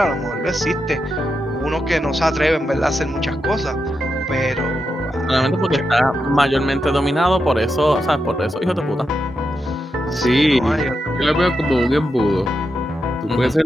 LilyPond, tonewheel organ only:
\new Staff \with { instrumentName = "Tonewheel organ" } { \time 4/4 \key c \lydian \tempo 4 = 106 b'4 a'8.~ a'32 fis'32 g'4 e'4 | e'2 g'4 c''8 c''16. bes'32 | b'4 a'4 a'8. g'8. fis'8~ | fis'2. r4 |
r4. a'4 r8 b'8. d''16 | e''4 r2. | }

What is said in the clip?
a lo mejor lo existe. Uno que no se atreve en verdad a hacer muchas cosas, pero hay Solamente porque muchas está mayormente dominado por eso, ¿sabes? Por eso, hijos de puta. Sí, no hay otra. yo lo veo como un embudo. Tú puedes hacer